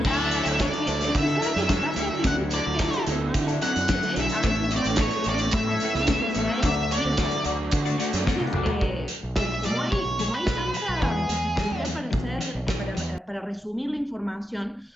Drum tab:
CC |x---------------|----------------|----------------|----------------|
HH |--xxxxxxx-x-x-x-|x-x-xxx-xxxxxxxx|x-xxxxxxx-x-x-x-|x-x-xxx-xxxx----|
SD |----o--o---oo---|----o-------o---|----o------oo---|----o------oo---|
T1 |----------------|----------------|----------------|-------------o--|
T2 |----------------|----------------|----------------|--------------o-|
FT |----------------|----------------|----------------|---------------o|
BD |o---o---o---o---|o---o---o---o---|o---o---o---o---|o---o---o---o---|

CC |----------------|----------------|
HH |--x---x---x---x-|--x---x---x---x-|
SD |----o-------o---|----o-------o---|
T1 |----------------|----------------|
T2 |----------------|----------------|
FT |----------------|----------------|
BD |o---o---o---o---|o---o---o---o---|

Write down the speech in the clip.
Claro, es que, es que sabes lo que pasa, que mucha gente cuando manda un CV, a veces mandan currículum de hasta 5, 6, 10 hojas. Entonces, eh, como, hay, como hay tanta dificultad para, hacer, para, para, resumir la información,